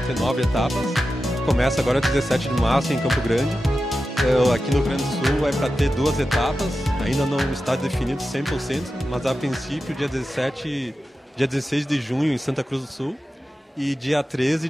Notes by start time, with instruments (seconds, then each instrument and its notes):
Already playing: analog synth bass B1, string machine F#3 B3 D#4 B4 D#5, analog polysynth B4
0.03 closed hi-hat
0.17 analog synth bass F#1, open hi-hat, high tom
0.30 analog polysynth B4, closed hi-hat
0.43 analog synth bass B1, kick, closed hi-hat
0.57 analog synth bass B1, closed hi-hat, high tom
0.70 analog synth bass B1, analog polysynth B4, open hi-hat
0.83 closed hi-hat, high tom
0.97 analog synth bass B1, kick, clap, closed hi-hat
1.10 closed hi-hat
1.24 analog synth bass B1, analog polysynth C#5, open hi-hat, high tom
1.37 closed hi-hat
1.50 analog synth bass A1, string machine A3 C#4 E4 C#5 E5, analog polysynth C#5, kick, closed hi-hat
1.64 closed hi-hat
1.77 analog synth bass A1, open hi-hat
1.91 closed hi-hat
2.04 analog synth bass A1, analog polysynth C#5, kick, clap, closed hi-hat
2.17 closed hi-hat
2.31 analog synth bass A1, open hi-hat, high tom
2.44 analog polysynth C#5, closed hi-hat
2.58 analog synth bass E2, kick, closed hi-hat
2.71 analog synth bass E2, closed hi-hat, high tom
2.84 analog synth bass E2, analog polysynth E5, open hi-hat
2.98 closed hi-hat
3.11 analog synth bass A1, kick, clap, closed hi-hat
3.25 closed hi-hat, high tom
3.38 analog synth bass A1, analog polysynth E5, open hi-hat
3.51 closed hi-hat
3.65 analog synth bass C#2, string machine G#3 C#4 B4, analog polysynth G#4, kick, closed hi-hat
3.78 closed hi-hat
3.91 analog synth bass C#2, open hi-hat
4.05 closed hi-hat
4.18 analog synth bass C#2, analog polysynth G#4, kick, clap, closed hi-hat
4.32 closed hi-hat
4.45 analog synth bass G#1, open hi-hat, high tom
4.58 analog polysynth G#4, closed hi-hat
4.72 analog synth bass C#2, kick, closed hi-hat
4.85 analog synth bass C#2, closed hi-hat, high tom
4.99 analog synth bass C#2, analog polysynth G#4, open hi-hat
5.12 closed hi-hat, high tom
5.25 analog synth bass C#2, kick, clap, closed hi-hat
5.39 closed hi-hat
5.52 analog synth bass C#2, analog polysynth A4, open hi-hat, high tom
5.66 closed hi-hat
5.79 analog synth bass F#1, string machine F#3 A3 C#4 A4 C#5, analog polysynth A4, kick, closed hi-hat
5.92 closed hi-hat
6.06 analog synth bass F#1, open hi-hat
6.19 closed hi-hat
6.33 analog synth bass F#1, analog polysynth A4, kick, clap, closed hi-hat
6.46 closed hi-hat
6.59 analog synth bass F#1, open hi-hat, high tom
6.73 analog polysynth A4, closed hi-hat
6.86 analog synth bass F#1, kick, closed hi-hat
7.00 analog synth bass F#1, closed hi-hat, high tom
7.13 analog synth bass C#2, analog polysynth A4, open hi-hat
7.26 closed hi-hat
7.40 analog synth bass F#2, kick, clap, closed hi-hat
7.53 closed hi-hat
7.67 analog synth bass F#2, analog polysynth B4, open hi-hat
7.80 closed hi-hat
7.93 analog synth bass B1, string machine B3 D#4 B4 D#5, analog polysynth F#4, kick, closed hi-hat
8.07 closed hi-hat
8.20 analog synth bass B1, open hi-hat
8.33 closed hi-hat
8.47 analog synth bass B1, analog polysynth F#4, kick, clap, closed hi-hat
8.60 closed hi-hat
8.74 analog synth bass F#1, open hi-hat, high tom
8.87 analog polysynth F#4, closed hi-hat
9.00 analog synth bass B1, kick, closed hi-hat
9.14 analog synth bass B1, closed hi-hat, high tom
9.27 analog synth bass B1, analog polysynth F#4, open hi-hat
9.41 closed hi-hat, high tom
9.54 analog synth bass B1, kick, clap, closed hi-hat
9.68 closed hi-hat
9.81 analog synth bass B1, analog polysynth G#4, open hi-hat, high tom
9.94 closed hi-hat
10.08 analog synth bass A1, string machine E3 A3 C#4 A4 C#5, analog polysynth E4, kick, closed hi-hat
10.21 closed hi-hat
10.34 analog synth bass A1, clap, open hi-hat
10.48 clap, closed hi-hat
10.61 analog synth bass A1, analog polysynth E4, kick, clap, closed hi-hat
10.75 closed hi-hat
10.88 analog synth bass A1, open hi-hat, high tom
11.01 analog polysynth E4, closed hi-hat
11.15 analog synth bass A1, kick, closed hi-hat
11.28 analog synth bass A2, closed hi-hat, high tom
11.41 analog synth bass A2, analog polysynth C#4, open hi-hat
11.55 closed hi-hat
11.68 analog synth bass A1, kick, clap, closed hi-hat
11.82 closed hi-hat, high tom
11.95 analog synth bass A1, analog polysynth A3, open hi-hat
12.08 closed hi-hat, high tom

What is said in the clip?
ter nove etapas. Começa agora 17 de março em Campo Grande. Eu, aqui no Rio Grande do Sul é para ter duas etapas. Ainda não está definido 100%, mas a princípio dia 17, dia 16 de junho em Santa Cruz do Sul e dia 13